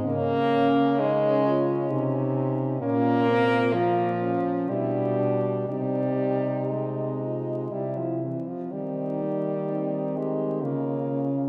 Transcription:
<<
  \new Staff \with { instrumentName = "French horn" } { \time 3/4 \key f \minor \tempo 4 = 63 des'2. | f'4. r8 e'8 d'8 | ees'2 e'8 r8 | ees'4 ees'8 g'8 f'4 | }
  \new Staff \with { instrumentName = "French horn" } { \time 3/4 \key f \minor des'4 ees'8 f'8 ees'4 | des'8 c'8 bes8 des'8 d'8 r8 | c'4 c'8 f'8 e'8 c'8 | c'8 bes8 c'4 des'8 des'8 | }
  \new Staff \with { instrumentName = "French horn" } { \clef bass \time 3/4 \key f \minor bes4 aes4 r4 | bes4 f4 g4 | g4 aes4 g16 f16 e16 f16 | g4. aes8 bes8. r16 | }
  \new Staff \with { instrumentName = "French horn" } { \clef bass \time 3/4 \key f \minor des2 c4 | bes,4. r8 b,4 | c2 c8 r8 | ees2 des4 | }
>>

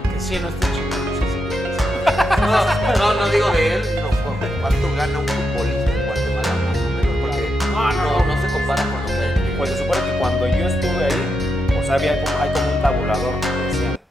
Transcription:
<<
  \new Staff \with { instrumentName = "Clean electric guitar" } { \time 4/4 \key des \major \tempo 4 = 103 aes'8 bes'8 r16 des''16 r16 ees''16 des''16 r8 f''16 r8 f''16 r16 | aes'8 bes'8 r16 c''16 r16 ees''16 c''16 r8 f''16 ees''16 r16 c''16 r16 | r1 | r1 |
r1 | r1 | }
  \new Staff \with { instrumentName = "Electric slide guitar" } { \time 4/4 \key des \major r4 aes'4 bes'8 c''8 des''4 | ees''8. des''8. c''2 bes'8 | aes'4 des''4 c''4 bes'8 bes'8 | aes'8 aes'2. c''8 |
bes'8 des''8 ees''4 des''8 c''8 bes'4 | des''8 ees''2~ ees''8 c''8 bes'8 | }
  \new Staff \with { instrumentName = "Cello" } { \time 4/4 \key des \major r1 | r1 | r1 | r4. ges'8 f'4~ f'16 r8. |
r1 | r4. ges'8 aes'8 ges'8. r8. | }
  \new Staff \with { instrumentName = "Steel-string acoustic guitar" } { \time 4/4 \key des \major ges8 des'8 des'8 f'8 ges8 bes'8 des'8 des'8 | aes8 c'8 c'8 ees'8 aes8 bes'8 c'8 c'8 | des4 aes8 f'8 des8 aes'8 aes8 f'8 | des4 aes8 f'8 des8 aes'8 aes8 f'8 |
ges4 des'8 ees'8 ges8 bes'8 des'8 ees'8 | ges4 des'8 ees'8 ges8 bes'8 des'8 ees'8 | }
  \new Staff \with { instrumentName = "Fretless electric bass" } { \clef bass \time 4/4 \key des \major ges,,4 ges,,2~ ges,,8 ges,,8 | aes,,8. aes,,16 aes,,4 aes,,4. r8 | des,4. c,4 des,8 f,8 c,8 | des,8. des,8. aes,,8 des,4. f,,8 |
ges,,4. f,,4 ges,,8 bes,,8 f,,8 | ges,,8. ges,,8. des,8 ges,,4. c,8 | }
  \new DrumStaff \with { instrumentName = "Drums" } \drummode { \time 4/4 bd8 tamb8 <hc bd>8 <hc tamb>8 bd8 tamb8 <hc bd>8 tamb8 | bd8 tamb8 <hc bd>8 tamb8 bd8 tamb8 <bd sn>16 tommh16 toml16 tomfh16 | <cymc bd>8 tamb8 hc8 tamb8 bd8 tamb8 hc8 tamb8 | bd8 tamb8 hc8 tamb8 bd8 tamb8 hc8 tamb8 |
bd8 tamb8 hc8 tamb8 bd8 tamb8 hc8 tamb8 | bd8 tamb8 hc8 <hc tamb>8 bd8 tamb8 hc8 tamb8 | }
>>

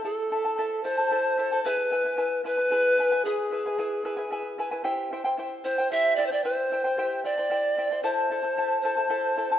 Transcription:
<<
  \new Staff \with { instrumentName = "Charango" } { \time 6/8 \key e \minor \tempo 4. = 75 <e' a' e'' a''>8 <e' a' e'' a''>16 <e' a' a''>16 <e' a' c'' e'' a''>8 <e' a' e'' a''>16 <e' a' a''>16 <e' a' e'' a''>8 <e' a' e'' a''>16 <e' a' a''>16 | <e' gis' b' e'' gis''>8 <e' b' e'' gis''>16 <e' b' gis''>16 <e' b' e'' gis''>8 <e' b' e'' gis''>16 <e' b' gis''>16 <e' gis' b' e'' gis''>8 <e' b' e'' gis''>16 <e' b' gis''>16 | <e' b' e'' gis''>8 <e' b' e'' gis''>16 <e' b' gis''>16 <e' gis' b' e'' gis''>8 <e' b' e'' gis''>16 <e' b' gis''>16 <e' b' e'' gis''>8 <e' b' e'' gis''>16 <e' b' gis''>16 | <e' g' c'' e'' g''>8 <e' c'' e'' g''>16 <e' c'' g''>16 <e' c'' e'' g''>8 <e' c'' e'' g''>16 <e' c'' g''>16 <e' g' c'' e'' g''>8 <e' c'' e'' g''>16 <e' c'' g''>16 |
<e' c'' e'' g''>8 <e' c'' e'' g''>16 <e' c'' g''>16 <e' g' c'' e'' g''>8 <e' c'' e'' g''>16 <e' c'' g''>16 <e' c'' e'' g''>8 <e' c'' e'' g''>16 <e' c'' g''>16 | <e' a' c'' e'' a''>8 <e' a' e'' a''>16 <e' a' a''>16 <e' a' e'' a''>8 <e' a' e'' a''>16 <e' a' a''>16 <e' a' c'' e'' a''>8 <e' a' e'' a''>16 <e' a' a''>16 | }
  \new Staff \with { instrumentName = "Pan flute" } { \time 6/8 \key e \minor a'4. c''4. | b'4. b'4. | gis'2~ gis'8 r8 | r4. c''8 e''8 d''32 c''32 d''16 |
c''4. d''4. | c''4. c''4. | }
>>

